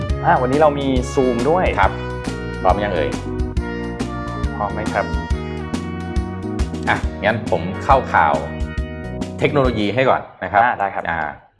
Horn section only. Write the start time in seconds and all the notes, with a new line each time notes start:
0.09 G#4 D#5
0.98 F4 G#4 C#5
1.82 D#4 F#4 B4
2.27 D#4 F#4 A#4
2.71 D#4 F#4 B4
3.59 D4 F4 A#4
4.02 F4 A#4 D5
4.45 D4 F4 A#4
4.88 D4 F4 A#4
5.32 D#4 G#4
5.58 A#3 D#4 F#4